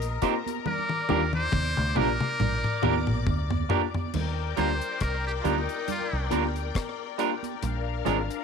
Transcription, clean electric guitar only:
0.22 A#3 D#4 G4 C5
1.09 A#3 D4 G4 A#4
1.95 A#3 D4 G4 A#4
2.83 A#3 D4 G4 A#4
3.69 A#3 D4 G4 A#4
4.57 G3 D4 F4 A#4
5.44 G3 D4 F4 A#4
6.31 G3 D4 F4 A#4
7.18 G3 D4 F4 A#4
8.05 G#3 D4 F4 A#4

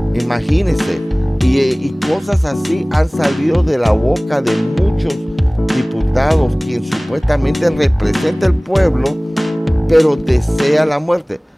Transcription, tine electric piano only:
Already playing: E3 A3 C#4 E4 A4
0.68 E3 A3 C#4 E4 A4
1.41 G2 E3 G3 B3 D4 F#4
2.51 G2 E3 G3 B3 D4 F#4
3.13 G2 E3 G3 B3 D4 F#4
3.85 E3 A3 C#4 E4 A4
4.46 E3 A3 C#4 E4 A4
5.58 E3 A3 C#4 E4 A4
6.30 G2 E3 G3 B3 D4 F#4
7.41 G2 E3 G3 B3 D4 F#4
8.02 G2 E3 G3 B3 D4 F#4
8.75 E3 A3 C#4 E4 A4
9.36 E3 A3 C#4 E4 A4
10.47 E3 A3 C#4 E4 A4

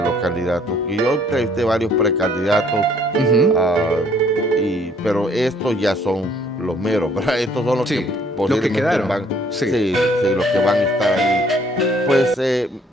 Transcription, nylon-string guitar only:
0.05 B2
0.67 B3 D#4 F#4
1.28 F#2
1.90 B3 D#4 F#4
2.51 D3
3.13 A3 D4 F4
3.75 A2
4.36 A3 D4 F4
4.98 F3
5.60 C4 F4 A4
6.23 C3
6.84 C4 F4 A4
7.47 D3
8.08 D4 F4 A4
8.69 A2
9.30 D4 F4 A4
9.93 B2
10.54 B3 D#4 F#4
11.16 B3 D#4 F#4
11.77 F#3 D#4 F#4

